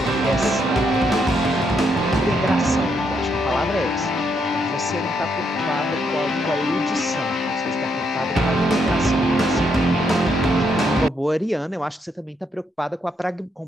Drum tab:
CC |x-x-x-x-x-x-x-x-|x-x-x-x---------|----------------|----------------|
SD |----o-------o---|----o---o-------|----------------|----------------|
T1 |----------------|----------o-----|----------------|----------------|
T2 |----------------|------------o---|----------------|----------------|
FT |----------------|--------------o-|----------------|----------------|
BD |---o----o--o--o-|---o----o-------|----------------|----------------|

CC |----------------|----------------|x---x---x---x---|x---x---x---x---|
SD |----------------|----------------|----o-------o---|----o-------o---|
T1 |----------------|----------------|----------------|----------------|
T2 |----------------|----------------|----------------|----------------|
FT |----------------|----------------|----------------|----------------|
BD |----------------|----------------|o-----o-o-----o-|o-----o-o-----o-|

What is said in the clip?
dessa é, integração, que eu acho que a palavra é essa, você não está preocupada com a, com a erudição, você está preocupada com a integração do conceito. E como boa ariana, eu acho que você também está preocupada com, prag, com o